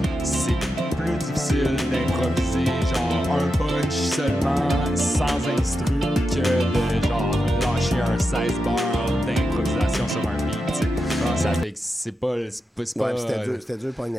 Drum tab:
HH |xxxxxxxxxxxxxxxx|xxxxxxxxxxxxxxxx|xxxxxxxxxxxxxxox|xxxxxxxxxxxxxxxx|
CP |----x-------x---|----x-------x---|----x-------x---|----x-------x---|
SD |----o-------o---|----o-------o---|----o-------o---|----o-------o---|
BD |o--o------o-----|o--o----o-------|o--o--o-o-o-----|o--o----o-------|

HH |xxxxxxxxxxxxxxxx|
CP |----x-------x---|
SD |----o-------o---|
BD |o--o------o-----|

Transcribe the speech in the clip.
c'est plus difficile d'improviser genre un punch seulement sans instru que de genre lâcher un 16 bars d'improvisation sur un beat. Ça fait que c'est pas c'est pas, Ouais, pas- puis c'était dur, c'était dur de